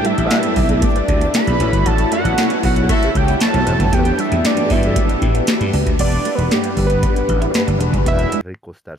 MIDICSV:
0, 0, Header, 1, 9, 480
1, 0, Start_track
1, 0, Tempo, 517241
1, 1722, Time_signature, 4, 2, 24, 8
1, 7805, End_track
2, 0, Start_track
2, 0, Title_t, "Analog synth lead"
2, 0, Program_c, 0, 81
2, 54, Note_on_c, 0, 76, 97
2, 776, Note_on_c, 0, 74, 88
2, 789, Note_off_c, 0, 76, 0
2, 1255, Note_on_c, 0, 83, 105
2, 1269, Note_off_c, 0, 74, 0
2, 1736, Note_on_c, 0, 81, 110
2, 1750, Note_off_c, 0, 83, 0
2, 1969, Note_off_c, 0, 81, 0
2, 1976, Note_on_c, 0, 78, 103
2, 2416, Note_off_c, 0, 78, 0
2, 2457, Note_on_c, 0, 78, 84
2, 2674, Note_off_c, 0, 78, 0
2, 2694, Note_on_c, 0, 76, 87
2, 2939, Note_on_c, 0, 79, 89
2, 2953, Note_off_c, 0, 76, 0
2, 3168, Note_off_c, 0, 79, 0
2, 3174, Note_on_c, 0, 81, 102
2, 3654, Note_on_c, 0, 79, 104
2, 3668, Note_off_c, 0, 81, 0
2, 3897, Note_on_c, 0, 76, 90
2, 3911, Note_off_c, 0, 79, 0
2, 4136, Note_on_c, 0, 74, 84
2, 4150, Note_off_c, 0, 76, 0
2, 4379, Note_on_c, 0, 76, 86
2, 4393, Note_off_c, 0, 74, 0
2, 5091, Note_off_c, 0, 76, 0
2, 5571, Note_on_c, 0, 74, 113
2, 5894, Note_on_c, 0, 71, 104
2, 5908, Note_off_c, 0, 74, 0
2, 6053, Note_on_c, 0, 67, 93
2, 6067, Note_off_c, 0, 71, 0
2, 6366, Note_off_c, 0, 67, 0
2, 6372, Note_on_c, 0, 71, 87
2, 7050, Note_off_c, 0, 71, 0
2, 7495, Note_on_c, 0, 76, 122
2, 7805, Note_off_c, 0, 76, 0
2, 7805, End_track
3, 0, Start_track
3, 0, Title_t, "Analog polysynth"
3, 0, Program_c, 1, 90
3, 0, Note_on_c, 1, 64, 67
3, 0, Note_on_c, 1, 67, 70
3, 0, Note_on_c, 1, 71, 63
3, 0, Note_on_c, 1, 74, 79
3, 1441, Note_off_c, 1, 64, 0
3, 1444, Note_off_c, 1, 67, 0
3, 1446, Note_off_c, 1, 71, 0
3, 1449, Note_off_c, 1, 74, 0
3, 1477, Note_on_c, 1, 64, 74
3, 1481, Note_on_c, 1, 66, 67
3, 1486, Note_on_c, 1, 69, 68
3, 1491, Note_on_c, 1, 73, 84
3, 3602, Note_off_c, 1, 64, 0
3, 3605, Note_off_c, 1, 66, 0
3, 3607, Note_off_c, 1, 69, 0
3, 3610, Note_off_c, 1, 73, 0
3, 3638, Note_on_c, 1, 62, 76
3, 3641, Note_on_c, 1, 66, 60
3, 3646, Note_on_c, 1, 67, 68
3, 3652, Note_on_c, 1, 71, 77
3, 5523, Note_off_c, 1, 62, 0
3, 5525, Note_off_c, 1, 66, 0
3, 5527, Note_off_c, 1, 67, 0
3, 5530, Note_off_c, 1, 71, 0
3, 5555, Note_on_c, 1, 62, 72
3, 5560, Note_on_c, 1, 78, 69
3, 5565, Note_on_c, 1, 67, 63
3, 5570, Note_on_c, 1, 71, 83
3, 7205, Note_off_c, 1, 62, 0
3, 7208, Note_off_c, 1, 78, 0
3, 7210, Note_off_c, 1, 67, 0
3, 7213, Note_off_c, 1, 71, 0
3, 7235, Note_on_c, 1, 62, 87
3, 7239, Note_on_c, 1, 66, 76
3, 7244, Note_on_c, 1, 68, 69
3, 7250, Note_on_c, 1, 71, 93
3, 7805, Note_off_c, 1, 62, 0
3, 7805, Note_off_c, 1, 66, 0
3, 7805, Note_off_c, 1, 68, 0
3, 7805, Note_off_c, 1, 71, 0
3, 7805, End_track
4, 0, Start_track
4, 0, Title_t, "Horn section"
4, 0, Program_c, 2, 61
4, 1964, Note_on_c, 2, 57, 90
4, 1964, Note_on_c, 2, 64, 91
4, 1964, Note_on_c, 2, 66, 83
4, 1964, Note_on_c, 2, 69, 97
4, 2059, Note_off_c, 2, 64, 0
4, 2059, Note_off_c, 2, 66, 0
4, 2060, Note_off_c, 2, 57, 0
4, 2060, Note_off_c, 2, 69, 0
4, 2084, Note_on_c, 2, 59, 76
4, 2084, Note_on_c, 2, 71, 83
4, 2085, Note_on_c, 2, 64, 80
4, 2085, Note_on_c, 2, 67, 74
4, 2179, Note_off_c, 2, 59, 0
4, 2179, Note_off_c, 2, 71, 0
4, 2180, Note_off_c, 2, 64, 0
4, 2180, Note_off_c, 2, 67, 0
4, 2203, Note_on_c, 2, 66, 101
4, 2204, Note_on_c, 2, 61, 107
4, 2204, Note_on_c, 2, 69, 98
4, 2204, Note_on_c, 2, 73, 116
4, 2395, Note_off_c, 2, 61, 0
4, 2395, Note_off_c, 2, 66, 0
4, 2395, Note_off_c, 2, 69, 0
4, 2395, Note_off_c, 2, 73, 0
4, 2684, Note_on_c, 2, 64, 102
4, 2684, Note_on_c, 2, 66, 113
4, 2685, Note_on_c, 2, 57, 113
4, 2685, Note_on_c, 2, 69, 123
4, 2875, Note_off_c, 2, 64, 0
4, 2876, Note_off_c, 2, 57, 0
4, 2876, Note_off_c, 2, 66, 0
4, 2876, Note_off_c, 2, 69, 0
4, 7805, End_track
5, 0, Start_track
5, 0, Title_t, "Clean electric guitar"
5, 0, Program_c, 3, 27
5, 45, Note_on_c, 3, 55, 76
5, 119, Note_off_c, 3, 55, 0
5, 405, Note_on_c, 3, 59, 77
5, 480, Note_off_c, 3, 59, 0
5, 525, Note_on_c, 3, 59, 75
5, 599, Note_off_c, 3, 59, 0
5, 765, Note_on_c, 3, 57, 101
5, 839, Note_off_c, 3, 57, 0
5, 1126, Note_on_c, 3, 59, 77
5, 1200, Note_off_c, 3, 59, 0
5, 1487, Note_on_c, 3, 61, 82
5, 1561, Note_off_c, 3, 61, 0
5, 1725, Note_on_c, 3, 66, 80
5, 1800, Note_off_c, 3, 66, 0
5, 1966, Note_on_c, 3, 57, 80
5, 2040, Note_off_c, 3, 57, 0
5, 2326, Note_on_c, 3, 59, 77
5, 2400, Note_off_c, 3, 59, 0
5, 2446, Note_on_c, 3, 59, 85
5, 2520, Note_off_c, 3, 59, 0
5, 2685, Note_on_c, 3, 57, 109
5, 2760, Note_off_c, 3, 57, 0
5, 3045, Note_on_c, 3, 59, 84
5, 3119, Note_off_c, 3, 59, 0
5, 3285, Note_on_c, 3, 57, 83
5, 3360, Note_off_c, 3, 57, 0
5, 3525, Note_on_c, 3, 59, 83
5, 3600, Note_off_c, 3, 59, 0
5, 3641, Note_on_c, 3, 57, 89
5, 3717, Note_off_c, 3, 57, 0
5, 3880, Note_on_c, 3, 55, 75
5, 3956, Note_off_c, 3, 55, 0
5, 4242, Note_on_c, 3, 59, 67
5, 4318, Note_off_c, 3, 59, 0
5, 4364, Note_on_c, 3, 59, 78
5, 4439, Note_off_c, 3, 59, 0
5, 4603, Note_on_c, 3, 57, 97
5, 4678, Note_off_c, 3, 57, 0
5, 4964, Note_on_c, 3, 59, 78
5, 5039, Note_off_c, 3, 59, 0
5, 5324, Note_on_c, 3, 62, 77
5, 5399, Note_off_c, 3, 62, 0
5, 5564, Note_on_c, 3, 59, 86
5, 5639, Note_off_c, 3, 59, 0
5, 5803, Note_on_c, 3, 57, 77
5, 5879, Note_off_c, 3, 57, 0
5, 6043, Note_on_c, 3, 59, 83
5, 6118, Note_off_c, 3, 59, 0
5, 6405, Note_on_c, 3, 59, 72
5, 6479, Note_off_c, 3, 59, 0
5, 6523, Note_on_c, 3, 62, 78
5, 6599, Note_off_c, 3, 62, 0
5, 6883, Note_on_c, 3, 64, 69
5, 6958, Note_off_c, 3, 64, 0
5, 7121, Note_on_c, 3, 62, 77
5, 7197, Note_off_c, 3, 62, 0
5, 7362, Note_on_c, 3, 62, 80
5, 7438, Note_off_c, 3, 62, 0
5, 7483, Note_on_c, 3, 59, 79
5, 7558, Note_off_c, 3, 59, 0
5, 7724, Note_on_c, 3, 56, 79
5, 7799, Note_off_c, 3, 56, 0
5, 7805, End_track
6, 0, Start_track
6, 0, Title_t, "String section"
6, 0, Program_c, 4, 48
6, 0, Note_on_c, 4, 55, 88
6, 0, Note_on_c, 4, 57, 72
6, 0, Note_on_c, 4, 62, 90
6, 1445, Note_off_c, 4, 62, 0
6, 1446, Note_off_c, 4, 55, 0
6, 1482, Note_on_c, 4, 64, 78
6, 1483, Note_on_c, 4, 54, 68
6, 3604, Note_off_c, 4, 57, 0
6, 3621, Note_off_c, 4, 54, 0
6, 3621, Note_off_c, 4, 64, 0
6, 3641, Note_on_c, 4, 59, 76
6, 3642, Note_on_c, 4, 52, 79
6, 3643, Note_on_c, 4, 55, 89
6, 3643, Note_on_c, 4, 62, 73
6, 5543, Note_off_c, 4, 52, 0
6, 5543, Note_off_c, 4, 55, 0
6, 5543, Note_off_c, 4, 59, 0
6, 5543, Note_off_c, 4, 62, 0
6, 7805, End_track
7, 0, Start_track
7, 0, Title_t, "Slap bass"
7, 0, Program_c, 5, 36
7, 167, Note_on_c, 5, 33, 107
7, 247, Note_off_c, 5, 33, 0
7, 524, Note_on_c, 5, 35, 97
7, 769, Note_off_c, 5, 35, 0
7, 1004, Note_on_c, 5, 38, 106
7, 1167, Note_off_c, 5, 38, 0
7, 1366, Note_on_c, 5, 35, 87
7, 1447, Note_off_c, 5, 35, 0
7, 1486, Note_on_c, 5, 33, 104
7, 1567, Note_off_c, 5, 33, 0
7, 1604, Note_on_c, 5, 31, 85
7, 1685, Note_off_c, 5, 31, 0
7, 1724, Note_on_c, 5, 33, 93
7, 1887, Note_off_c, 5, 33, 0
7, 2085, Note_on_c, 5, 33, 92
7, 2166, Note_off_c, 5, 33, 0
7, 2446, Note_on_c, 5, 35, 99
7, 2690, Note_off_c, 5, 35, 0
7, 2925, Note_on_c, 5, 37, 97
7, 3088, Note_off_c, 5, 37, 0
7, 3286, Note_on_c, 5, 35, 88
7, 3367, Note_off_c, 5, 35, 0
7, 3406, Note_on_c, 5, 28, 96
7, 3486, Note_off_c, 5, 28, 0
7, 3523, Note_on_c, 5, 30, 91
7, 3605, Note_off_c, 5, 30, 0
7, 3644, Note_on_c, 5, 40, 105
7, 3807, Note_off_c, 5, 40, 0
7, 4007, Note_on_c, 5, 40, 97
7, 4087, Note_off_c, 5, 40, 0
7, 4364, Note_on_c, 5, 43, 107
7, 4609, Note_off_c, 5, 43, 0
7, 4844, Note_on_c, 5, 45, 88
7, 5007, Note_off_c, 5, 45, 0
7, 5203, Note_on_c, 5, 43, 97
7, 5285, Note_off_c, 5, 43, 0
7, 5322, Note_on_c, 5, 37, 92
7, 5404, Note_off_c, 5, 37, 0
7, 5441, Note_on_c, 5, 38, 92
7, 5524, Note_off_c, 5, 38, 0
7, 5562, Note_on_c, 5, 28, 89
7, 5726, Note_off_c, 5, 28, 0
7, 5922, Note_on_c, 5, 28, 99
7, 6004, Note_off_c, 5, 28, 0
7, 6284, Note_on_c, 5, 31, 97
7, 6529, Note_off_c, 5, 31, 0
7, 6764, Note_on_c, 5, 33, 87
7, 6927, Note_off_c, 5, 33, 0
7, 7123, Note_on_c, 5, 31, 91
7, 7205, Note_off_c, 5, 31, 0
7, 7241, Note_on_c, 5, 28, 93
7, 7324, Note_off_c, 5, 28, 0
7, 7362, Note_on_c, 5, 30, 78
7, 7444, Note_off_c, 5, 30, 0
7, 7482, Note_on_c, 5, 28, 93
7, 7646, Note_off_c, 5, 28, 0
7, 7805, End_track
8, 0, Start_track
8, 0, Title_t, "Muted clean electric guitar strokes"
8, 287, Note_on_c, 9, 29, 40
8, 379, Note_off_c, 9, 29, 0
8, 885, Note_on_c, 9, 29, 55
8, 977, Note_off_c, 9, 29, 0
8, 1845, Note_on_c, 9, 29, 49
8, 1938, Note_off_c, 9, 29, 0
8, 2205, Note_on_c, 9, 29, 42
8, 2298, Note_off_c, 9, 29, 0
8, 2805, Note_on_c, 9, 29, 53
8, 2897, Note_off_c, 9, 29, 0
8, 3406, Note_on_c, 9, 29, 42
8, 3499, Note_off_c, 9, 29, 0
8, 3763, Note_on_c, 9, 29, 45
8, 3855, Note_off_c, 9, 29, 0
8, 4124, Note_on_c, 9, 29, 44
8, 4217, Note_off_c, 9, 29, 0
8, 4723, Note_on_c, 9, 29, 52
8, 4816, Note_off_c, 9, 29, 0
8, 5924, Note_on_c, 9, 29, 43
8, 6017, Note_off_c, 9, 29, 0
8, 6285, Note_on_c, 9, 29, 42
8, 6378, Note_off_c, 9, 29, 0
8, 6761, Note_on_c, 9, 29, 47
8, 6854, Note_off_c, 9, 29, 0
8, 7244, Note_on_c, 9, 29, 40
8, 7336, Note_off_c, 9, 29, 0
8, 7805, End_track
9, 0, Start_track
9, 0, Title_t, "Drums"
9, 43, Note_on_c, 9, 42, 74
9, 136, Note_off_c, 9, 42, 0
9, 166, Note_on_c, 9, 42, 48
9, 259, Note_off_c, 9, 42, 0
9, 284, Note_on_c, 9, 42, 97
9, 288, Note_on_c, 9, 38, 106
9, 377, Note_off_c, 9, 42, 0
9, 381, Note_off_c, 9, 38, 0
9, 398, Note_on_c, 9, 42, 64
9, 491, Note_off_c, 9, 42, 0
9, 521, Note_on_c, 9, 46, 73
9, 524, Note_on_c, 9, 36, 89
9, 614, Note_off_c, 9, 46, 0
9, 617, Note_off_c, 9, 36, 0
9, 641, Note_on_c, 9, 42, 50
9, 733, Note_off_c, 9, 42, 0
9, 762, Note_on_c, 9, 42, 107
9, 764, Note_on_c, 9, 36, 113
9, 855, Note_off_c, 9, 42, 0
9, 857, Note_off_c, 9, 36, 0
9, 888, Note_on_c, 9, 42, 51
9, 981, Note_off_c, 9, 42, 0
9, 1004, Note_on_c, 9, 36, 95
9, 1006, Note_on_c, 9, 42, 65
9, 1097, Note_off_c, 9, 36, 0
9, 1099, Note_off_c, 9, 42, 0
9, 1127, Note_on_c, 9, 42, 51
9, 1220, Note_off_c, 9, 42, 0
9, 1243, Note_on_c, 9, 42, 102
9, 1250, Note_on_c, 9, 38, 125
9, 1335, Note_off_c, 9, 42, 0
9, 1343, Note_off_c, 9, 38, 0
9, 1368, Note_on_c, 9, 42, 52
9, 1460, Note_off_c, 9, 42, 0
9, 1486, Note_on_c, 9, 42, 82
9, 1579, Note_off_c, 9, 42, 0
9, 1603, Note_on_c, 9, 36, 92
9, 1608, Note_on_c, 9, 42, 58
9, 1696, Note_off_c, 9, 36, 0
9, 1700, Note_off_c, 9, 42, 0
9, 1724, Note_on_c, 9, 36, 100
9, 1726, Note_on_c, 9, 42, 92
9, 1817, Note_off_c, 9, 36, 0
9, 1818, Note_off_c, 9, 42, 0
9, 1840, Note_on_c, 9, 42, 57
9, 1933, Note_off_c, 9, 42, 0
9, 1965, Note_on_c, 9, 42, 71
9, 2058, Note_off_c, 9, 42, 0
9, 2089, Note_on_c, 9, 42, 54
9, 2182, Note_off_c, 9, 42, 0
9, 2207, Note_on_c, 9, 42, 100
9, 2210, Note_on_c, 9, 38, 112
9, 2300, Note_off_c, 9, 42, 0
9, 2303, Note_off_c, 9, 38, 0
9, 2321, Note_on_c, 9, 42, 61
9, 2414, Note_off_c, 9, 42, 0
9, 2444, Note_on_c, 9, 46, 77
9, 2445, Note_on_c, 9, 36, 89
9, 2537, Note_off_c, 9, 46, 0
9, 2538, Note_off_c, 9, 36, 0
9, 2564, Note_on_c, 9, 42, 59
9, 2657, Note_off_c, 9, 42, 0
9, 2685, Note_on_c, 9, 36, 116
9, 2685, Note_on_c, 9, 42, 101
9, 2777, Note_off_c, 9, 42, 0
9, 2778, Note_off_c, 9, 36, 0
9, 2808, Note_on_c, 9, 42, 52
9, 2901, Note_off_c, 9, 42, 0
9, 2925, Note_on_c, 9, 36, 91
9, 2927, Note_on_c, 9, 42, 72
9, 3017, Note_off_c, 9, 36, 0
9, 3019, Note_off_c, 9, 42, 0
9, 3045, Note_on_c, 9, 42, 53
9, 3138, Note_off_c, 9, 42, 0
9, 3160, Note_on_c, 9, 42, 107
9, 3168, Note_on_c, 9, 38, 125
9, 3253, Note_off_c, 9, 42, 0
9, 3261, Note_off_c, 9, 38, 0
9, 3286, Note_on_c, 9, 42, 52
9, 3378, Note_off_c, 9, 42, 0
9, 3404, Note_on_c, 9, 42, 70
9, 3497, Note_off_c, 9, 42, 0
9, 3523, Note_on_c, 9, 36, 86
9, 3526, Note_on_c, 9, 42, 57
9, 3615, Note_off_c, 9, 36, 0
9, 3618, Note_off_c, 9, 42, 0
9, 3644, Note_on_c, 9, 36, 99
9, 3646, Note_on_c, 9, 42, 91
9, 3737, Note_off_c, 9, 36, 0
9, 3738, Note_off_c, 9, 42, 0
9, 3760, Note_on_c, 9, 42, 52
9, 3853, Note_off_c, 9, 42, 0
9, 3885, Note_on_c, 9, 42, 70
9, 3978, Note_off_c, 9, 42, 0
9, 4007, Note_on_c, 9, 42, 53
9, 4100, Note_off_c, 9, 42, 0
9, 4127, Note_on_c, 9, 42, 97
9, 4130, Note_on_c, 9, 38, 111
9, 4219, Note_off_c, 9, 42, 0
9, 4223, Note_off_c, 9, 38, 0
9, 4240, Note_on_c, 9, 42, 60
9, 4333, Note_off_c, 9, 42, 0
9, 4362, Note_on_c, 9, 46, 69
9, 4364, Note_on_c, 9, 36, 89
9, 4455, Note_off_c, 9, 46, 0
9, 4457, Note_off_c, 9, 36, 0
9, 4482, Note_on_c, 9, 42, 57
9, 4575, Note_off_c, 9, 42, 0
9, 4604, Note_on_c, 9, 36, 115
9, 4604, Note_on_c, 9, 42, 112
9, 4697, Note_off_c, 9, 36, 0
9, 4697, Note_off_c, 9, 42, 0
9, 4727, Note_on_c, 9, 42, 49
9, 4820, Note_off_c, 9, 42, 0
9, 4843, Note_on_c, 9, 36, 96
9, 4844, Note_on_c, 9, 42, 66
9, 4936, Note_off_c, 9, 36, 0
9, 4937, Note_off_c, 9, 42, 0
9, 4963, Note_on_c, 9, 42, 52
9, 5055, Note_off_c, 9, 42, 0
9, 5078, Note_on_c, 9, 42, 104
9, 5086, Note_on_c, 9, 38, 127
9, 5171, Note_off_c, 9, 42, 0
9, 5178, Note_off_c, 9, 38, 0
9, 5204, Note_on_c, 9, 42, 51
9, 5297, Note_off_c, 9, 42, 0
9, 5322, Note_on_c, 9, 46, 74
9, 5415, Note_off_c, 9, 46, 0
9, 5441, Note_on_c, 9, 36, 86
9, 5444, Note_on_c, 9, 42, 60
9, 5534, Note_off_c, 9, 36, 0
9, 5537, Note_off_c, 9, 42, 0
9, 5561, Note_on_c, 9, 42, 84
9, 5561, Note_on_c, 9, 49, 92
9, 5562, Note_on_c, 9, 36, 95
9, 5653, Note_off_c, 9, 49, 0
9, 5654, Note_off_c, 9, 42, 0
9, 5655, Note_off_c, 9, 36, 0
9, 5677, Note_on_c, 9, 42, 53
9, 5770, Note_off_c, 9, 42, 0
9, 5802, Note_on_c, 9, 42, 71
9, 5895, Note_off_c, 9, 42, 0
9, 5926, Note_on_c, 9, 42, 50
9, 6019, Note_off_c, 9, 42, 0
9, 6045, Note_on_c, 9, 42, 90
9, 6048, Note_on_c, 9, 38, 98
9, 6137, Note_off_c, 9, 42, 0
9, 6141, Note_off_c, 9, 38, 0
9, 6159, Note_on_c, 9, 42, 61
9, 6252, Note_off_c, 9, 42, 0
9, 6282, Note_on_c, 9, 46, 73
9, 6283, Note_on_c, 9, 36, 87
9, 6375, Note_off_c, 9, 46, 0
9, 6376, Note_off_c, 9, 36, 0
9, 6401, Note_on_c, 9, 42, 56
9, 6494, Note_off_c, 9, 42, 0
9, 6523, Note_on_c, 9, 42, 92
9, 6524, Note_on_c, 9, 36, 103
9, 6616, Note_off_c, 9, 36, 0
9, 6616, Note_off_c, 9, 42, 0
9, 6648, Note_on_c, 9, 42, 49
9, 6741, Note_off_c, 9, 42, 0
9, 6763, Note_on_c, 9, 36, 78
9, 6764, Note_on_c, 9, 42, 70
9, 6856, Note_off_c, 9, 36, 0
9, 6857, Note_off_c, 9, 42, 0
9, 6884, Note_on_c, 9, 42, 47
9, 6977, Note_off_c, 9, 42, 0
9, 6999, Note_on_c, 9, 42, 97
9, 7007, Note_on_c, 9, 38, 126
9, 7092, Note_off_c, 9, 42, 0
9, 7100, Note_off_c, 9, 38, 0
9, 7126, Note_on_c, 9, 42, 48
9, 7219, Note_off_c, 9, 42, 0
9, 7243, Note_on_c, 9, 42, 74
9, 7336, Note_off_c, 9, 42, 0
9, 7361, Note_on_c, 9, 36, 92
9, 7365, Note_on_c, 9, 42, 48
9, 7454, Note_off_c, 9, 36, 0
9, 7458, Note_off_c, 9, 42, 0
9, 7482, Note_on_c, 9, 36, 94
9, 7483, Note_on_c, 9, 42, 80
9, 7575, Note_off_c, 9, 36, 0
9, 7576, Note_off_c, 9, 42, 0
9, 7598, Note_on_c, 9, 42, 52
9, 7691, Note_off_c, 9, 42, 0
9, 7722, Note_on_c, 9, 42, 68
9, 7805, Note_off_c, 9, 42, 0
9, 7805, End_track
0, 0, End_of_file